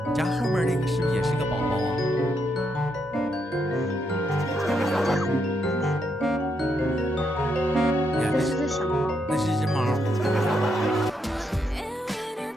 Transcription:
Already playing: marimba B4, grand piano C#5, glockenspiel B5
0.05 double bass section B1, bass clarinet B3, grand piano D4, string section D4 A4, french horn A4, marimba C#5
0.24 marimba F#5, glockenspiel A6
0.44 bass clarinet D3, grand piano F#4, marimba C#5, glockenspiel A6
0.63 bass clarinet C#3, grand piano C#4, marimba B4
0.83 marimba A4, glockenspiel B5
1.02 bass clarinet F#3, grand piano A4, marimba C#5, glockenspiel F#6
1.21 bass clarinet D3, marimba A5
1.40 marimba B4, grand piano C#5, glockenspiel B5
1.59 bass clarinet B3, grand piano D4, marimba C#5
1.79 marimba F#5, glockenspiel A6
1.98 bass clarinet D3, grand piano F#4, marimba C#5, glockenspiel A6
2.17 bass clarinet C#3, grand piano C#4, marimba B4
2.37 marimba A4, glockenspiel B5
2.56 bass clarinet F#3, grand piano A4, marimba C#5, glockenspiel F#6
2.75 bass clarinet D3, marimba A5
2.94 marimba B4, grand piano C#5, glockenspiel B5
3.13 double bass section G2, bass clarinet A#3, grand piano D4, string section F4 A#4, french horn A#4, marimba C5
3.33 marimba F5, glockenspiel G6
3.52 bass clarinet D3, grand piano F4, marimba C5, glockenspiel G6
3.71 bass clarinet C3, grand piano C4, marimba A#4
3.90 marimba G4, glockenspiel A#5
4.10 bass clarinet F3, grand piano G4, marimba C5, glockenspiel F6
4.29 bass clarinet D3, marimba G5
4.48 marimba A#4, grand piano C5, glockenspiel A#5
4.67 bass clarinet A#3, grand piano D4, marimba C5
4.86 marimba F5, glockenspiel G6
5.06 bass clarinet D3, grand piano F4, marimba C5, glockenspiel G6
5.25 bass clarinet C3, grand piano C4, marimba A#4
5.44 marimba G4, glockenspiel A#5
5.63 bass clarinet F3, grand piano G4, marimba C5, glockenspiel F6
5.83 bass clarinet D3, marimba G5
6.02 marimba A#4, grand piano C5, glockenspiel A#5
6.21 double bass section D#2, bass clarinet A#3, grand piano C#4, string section F#4 C#5, french horn F#4, marimba C#5
6.40 marimba F#5
6.59 bass clarinet C#3, grand piano D#4, marimba C#5, glockenspiel F#6
6.79 bass clarinet C3, grand piano C4, marimba C5
6.98 marimba A#4, glockenspiel A#5
7.17 bass clarinet D#3, grand piano F#4, marimba C#5, glockenspiel D#6
7.37 bass clarinet C#3, marimba A#5
7.56 grand piano C5, marimba C5, glockenspiel A#5
7.75 bass clarinet A#3, grand piano C#4, marimba C#5
7.94 marimba F#5
8.13 bass clarinet C#3, grand piano D#4, marimba C#5, glockenspiel F#6
8.32 bass clarinet C3, grand piano C4, marimba C5
8.51 marimba A#4, glockenspiel A#5
8.71 bass clarinet D#3, grand piano F#4, marimba C#5, glockenspiel D#6
8.90 bass clarinet C#3, marimba A#5
9.09 marimba C5, grand piano C5, glockenspiel A#5
9.29 double bass section G#2, bass clarinet B3, grand piano D#4, french horn F#4, string section F#4 B4, marimba C#5
9.48 marimba F#5
9.67 bass clarinet D#3, grand piano F#4, marimba C#5, glockenspiel G#6
9.86 bass clarinet C#3, grand piano C#4, marimba B4
10.06 marimba G#4, glockenspiel B5
10.25 bass clarinet F#3, grand piano G#4, marimba C#5, glockenspiel F#6
10.44 bass clarinet D#3, marimba G#5
10.63 marimba B4, grand piano C#5, glockenspiel B5
10.82 bass clarinet B3, grand piano D#4, marimba C#5
11.02 marimba F#5

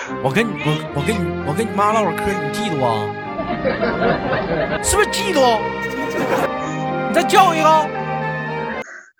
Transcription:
0.07 double bass section C2, tuba C2, french horn section C3, viola section C3, clarinet C4, flute C4, cello section C4, violin section C4, oboe C5
0.33 double bass section D2, tuba D2, french horn section D3, viola section D3, violin section D4, cello section D4, flute D4, clarinet D4, oboe D5
0.60 double bass section D#2, tuba D#2, french horn section D#3, viola section D#3, violin section D#4, clarinet D#4, cello section D#4, flute D#4, oboe D#5
0.87 tuba F1, double bass section F2, viola section F3, french horn section F3, violin section F4, cello section F4, flute F4, clarinet F4, oboe F5
1.41 tuba G1, double bass section G2, french horn section G3, viola section G3, violin section G4, clarinet G4, cello section G4, flute G4, oboe G5
1.66 tuba G#1, double bass section G#2, french horn section G#3, viola section G#3, violin section G#4, clarinet G#4, cello section G#4, flute G#4, oboe G#5
3.24 double bass section B1, tuba B1, french horn section F3 D4, viola section G3, cello section D4, clarinet D5, violin section D5 F5, oboe D5, flute F5
3.51 cello section D#4, clarinet D5, oboe D#5, flute F5
3.77 cello section F4, clarinet D5, oboe F5, flute F5
4.03 cello section G4, clarinet D5, flute F5, oboe G5
4.30 clarinet D5, flute F5
4.56 cello section G#4, clarinet D5, flute F5, oboe G#5
4.83 double bass section C2, tuba C2, french horn section D#3 C4, cello section A#4, clarinet C5, violin section C5 D#5, flute D#5, oboe A#5
5.09 clarinet C5, flute D#5
5.34 clarinet C5, flute D#5
5.61 clarinet C5, flute D#5
5.86 clarinet C5, flute D#5
6.13 clarinet C5, flute D#5
6.38 tuba D#2, double bass section D#2, viola section G3, french horn section G3, cello section D4, clarinet C5, oboe D5, flute G5
6.65 cello section D#4, oboe D#5
6.91 cello section F4, oboe F5
7.17 cello section G4, oboe G5
7.69 cello section A4, oboe A5
7.95 french horn section A3 C4, viola section A3, cello section G4, violin section C5 D#5, oboe G5, flute A5
8.21 cello section A4, oboe A5
8.47 cello section A#4, oboe A#5
8.73 tuba D2, double bass section D2, french horn section F#3 D4, cello section C5, violin section D5 F#5, clarinet D5, flute F#5, oboe C6

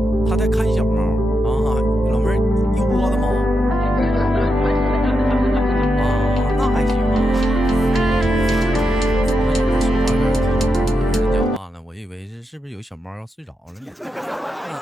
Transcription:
Already playing: detuned saw bass A1, analog synth pad A3 D4 G4 B5, felt piano G4 A4 C5
0.00 felt piano A3
0.12 felt piano G4, closed hi-hat
0.26 felt piano A3, closed hi-hat
0.39 felt piano A4
0.52 felt piano A3, closed hi-hat
0.65 felt piano C5
0.78 felt piano A3, closed hi-hat
0.92 felt piano C5
1.05 felt piano A3, closed hi-hat
1.18 felt piano G4
1.31 felt piano A3, closed hi-hat
1.45 felt piano A4
1.58 felt piano A3, closed hi-hat
1.72 felt piano C5
1.84 felt piano A3, closed hi-hat
1.98 felt piano C5
2.11 felt piano A3, closed hi-hat
2.24 felt piano G4, closed hi-hat
2.37 cello G3, felt piano A3, closed hi-hat
2.51 felt piano A4
2.64 felt piano A3, closed hi-hat
2.77 felt piano C5
2.90 detuned saw bass G1, felt piano B3, cello B3, closed hi-hat
3.04 felt piano D5
3.17 felt piano B3, closed hi-hat
3.30 felt piano G4
3.44 felt piano B3, closed hi-hat
3.57 felt piano B4
3.70 felt piano B3, cello F4, closed hi-hat
3.84 felt piano D5
3.97 felt piano B3, cello E4, closed hi-hat
4.11 felt piano D5
4.24 felt piano B3, closed hi-hat
4.37 felt piano G4, closed hi-hat
4.50 felt piano B3, cello D4, closed hi-hat
4.63 felt piano B4
4.77 felt piano B3, closed hi-hat
4.90 felt piano D5
5.03 felt piano B3, cello C4, closed hi-hat
5.16 felt piano D5
5.29 felt piano B3, closed hi-hat
5.43 felt piano G4
5.56 felt piano B3, cello B3, closed hi-hat
5.69 felt piano B4
5.83 felt piano B3, closed hi-hat
5.96 felt piano D5
6.09 felt piano B3, closed hi-hat
6.23 felt piano D5
6.36 felt piano B3, closed hi-hat
6.49 felt piano G4, closed hi-hat
6.62 cello A3, felt piano B3, closed hi-hat
6.76 felt piano B4
6.90 felt piano B3, closed hi-hat
7.03 felt piano D5
7.15 detuned saw bass F1, analog synth pad A3, felt piano A3, cello C4, closed hi-hat
7.28 felt piano C5
7.42 felt piano A3, closed hi-hat
7.55 felt piano F4
7.69 felt piano A3, closed hi-hat
7.82 felt piano A4
7.95 felt piano A3, cello F4, closed hi-hat
8.09 felt piano C5
8.21 felt piano A3, cello E4, closed hi-hat
8.35 felt piano C5
8.48 felt piano A3, closed hi-hat
8.61 felt piano F4, closed hi-hat
8.75 felt piano A3, cello D4, closed hi-hat
8.88 felt piano A4
9.02 felt piano A3, closed hi-hat
9.14 felt piano C5
9.28 felt piano A3, cello C4, closed hi-hat
9.41 felt piano C5
9.55 felt piano A3, closed hi-hat
9.68 felt piano F4
9.81 felt piano A3, closed hi-hat
9.95 felt piano A4
10.08 felt piano A3, closed hi-hat
10.21 felt piano C5
10.34 felt piano A3, closed hi-hat
10.47 felt piano C5
10.61 felt piano A3, closed hi-hat
10.75 felt piano F4, closed hi-hat
10.87 felt piano A3, closed hi-hat
11.01 felt piano A4
11.13 felt piano A3, closed hi-hat
11.27 felt piano C5
11.40 analog synth pad C3, felt piano B3
11.53 felt piano C5

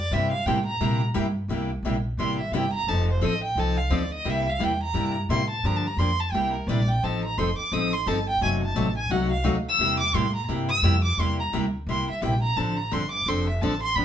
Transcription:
Already playing: violin D5
0.11 upright bass G2, steel-string acoustic guitar C3 G3 A#3 E4 G4, violin E5
0.32 violin F5
0.46 upright bass A2, steel-string acoustic guitar C3 G3 A#3 E4 G4, violin G5
0.66 violin A#5
0.80 upright bass A#2, steel-string acoustic guitar C3 G3 A#3 E4 G4
1.14 upright bass G2, steel-string acoustic guitar C3 G3 A#3 E4 G4
1.48 upright bass C2, steel-string acoustic guitar C3 G3 A#3 E4 G4
1.83 upright bass A#1, steel-string acoustic guitar C3 G3 A#3 E4 G4
2.17 upright bass A1, steel-string acoustic guitar C3 G3 A#3 E4 G4, violin C6
2.40 violin E5
2.51 upright bass G1, steel-string acoustic guitar C3 G3 A#3 E4 G4, violin G5
2.74 violin A#5
2.87 upright bass F1, steel-string acoustic guitar F3 C4 D#4 A4, violin A5
3.12 violin C5
3.21 upright bass A1, steel-string acoustic guitar F3 C4 D#4 A4, violin D#5
3.44 violin G5
3.55 upright bass C2, steel-string acoustic guitar F3 C4 D#4 A4, violin A5
3.77 violin F5
3.90 upright bass D2, steel-string acoustic guitar F3 C4 D#4 A4, violin D5
4.14 violin D#5
4.25 upright bass C2, steel-string acoustic guitar C3 G3 A#3 E4 G4
4.30 violin E5
4.50 violin F5
4.59 upright bass E2, steel-string acoustic guitar C3 G3 A#3 E4 G4
4.63 violin G5
4.84 violin A#5
4.94 upright bass G2, steel-string acoustic guitar C3 G3 A#3 E4 G4
5.29 upright bass A2, steel-string acoustic guitar C3 G3 A#3 E4 G4, violin C6
5.50 violin A5
5.63 upright bass G2, steel-string acoustic guitar D3 F3 A#3 D4 G4, violin A#5
5.76 violin A5
5.87 violin A#5
5.97 upright bass F2, steel-string acoustic guitar D3 F3 A#3 D4 G4, violin C6
6.20 violin A5
6.32 upright bass C2, steel-string acoustic guitar C3 G3 A#3 E4 G4, violin G5
6.53 violin A#4
6.67 upright bass A#1, steel-string acoustic guitar C3 G3 A#3 E4 G4, violin D5
6.88 violin G5
7.03 upright bass A1, steel-string acoustic guitar F3 C4 D#4 A4, violin A5
7.25 violin A#5
7.38 upright bass F1, steel-string acoustic guitar F3 C4 D#4 A4, violin C6
7.58 violin D6, muted upright bass stroke
7.72 upright bass A1, steel-string acoustic guitar F3 C4 D#4 A4, violin D#6
7.93 violin C6
8.06 upright bass G1, steel-string acoustic guitar F3 C4 D#4 A4, violin A5
8.29 violin G5
8.41 upright bass F#1, steel-string acoustic guitar C3 F#3 A3 D#4 F#4, violin G#5
8.64 violin A5
8.75 upright bass A1, steel-string acoustic guitar C3 F#3 A3 D#4 F#4
8.98 violin G#5
9.09 upright bass C2, steel-string acoustic guitar C3 F#3 A3 D#4 F#4, violin F#5
9.32 violin F5
9.44 upright bass D2, steel-string acoustic guitar C3 F#3 A3 D#4 F#4
9.69 violin E6
9.78 upright bass E2, steel-string acoustic guitar C3 G3 A#3 E4 G4
10.00 violin D6
10.13 upright bass A2, steel-string acoustic guitar C3 G3 A#3 E4 G4, violin C6
10.36 violin A#5
10.48 upright bass G2, steel-string acoustic guitar C3 G3 A#3 E4 G4
10.69 violin E6
10.82 upright bass F2, steel-string acoustic guitar C3 G3 A#3 E4 G4
11.05 violin D6
11.17 upright bass E2, steel-string acoustic guitar C3 G3 A#3 E4 G4, violin C6
11.40 violin A#5
11.53 upright bass D2, steel-string acoustic guitar C3 G3 A#3 E4 G4
11.87 upright bass C2, steel-string acoustic guitar C3 G3 A#3 E4 G4, violin C6
12.08 violin E5, muted upright bass stroke
12.22 upright bass A#1, steel-string acoustic guitar C3 G3 A#3 E4 G4, violin G5
12.43 violin A#5
12.56 upright bass A1, steel-string acoustic guitar D3 F3 C4 D4 A4, violin A5
12.76 violin A#5
12.91 upright bass G1, steel-string acoustic guitar D3 F3 C4 D4 A4, violin C6
13.12 violin D6
13.26 upright bass F1, steel-string acoustic guitar D3 F3 C4 D4 A4, violin C6
13.49 violin E5
13.61 upright bass A1, steel-string acoustic guitar D3 F3 C4 D4 A4, violin A5
13.83 violin C6
13.95 upright bass G1, steel-string acoustic guitar D3 F3 B3 D4 G4, violin B5

